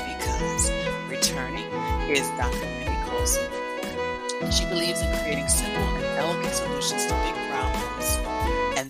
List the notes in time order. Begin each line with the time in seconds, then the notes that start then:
Already playing: B3 D#4 F#4 B4 F#5
0.18 D#4 F#4 A4 B4
0.23 A4
0.30 A4
0.37 E3 G#3 B3 E4 B4
0.66 C#5
0.81 E3 G#3 B3 E4
0.86 B4
1.12 C#5
1.26 E3 G#3 B3 E4
1.31 B4
1.56 G#4
1.70 A2 E3 B3 C#4 E4 B4
1.76 A4
1.99 G#4
2.16 E3 B3 C#4 E4 A4
2.43 B4
2.61 E3 B3 C#4 E4 D#5
2.87 A4
3.06 B3 D#4 F#4 B4 C#5
3.33 C#5
3.49 B3 D#4 F#4 B4 C#5
3.76 D#4 F#4 C#5
3.95 B3 D#4 F#4 B4 C#5
4.22 B4
4.40 E3 G#3 B3 E4 E5
4.85 E3 G#3 B3 E4
5.10 G#3 B3 E4
5.29 E3 G#3 B3 E4
5.55 G#3 B3 E4 G#4
5.74 E3 G#3 B3 F#4 B4
6.00 C#4 C#5
6.19 E3 G#3 B3 F#4 B4
6.44 G#3 B3 C#4 F#4 C#5
6.51 C#4
6.63 E3 G#3 B3 F#4 B4
6.90 G#3 B3 F#4 G#4
7.08 A3 B3 D#4 F#4 A4 C#5
7.35 G#3 G#4
7.54 A3 B3 D#4 F#4 A4 C#5
7.61 A3
7.67 A3
7.79 B3 B4
7.97 B3 D#4 F#4 C#5 D#5
8.19 B3
8.24 A3 D#4 F#4 A4 C#5
8.43 A3 B3 C#4 E4 B4
8.71 C#4 C#5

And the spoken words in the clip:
because returning is Dr. Wendy Coulson, she believes in creating simple and elegant solutions to big problems. And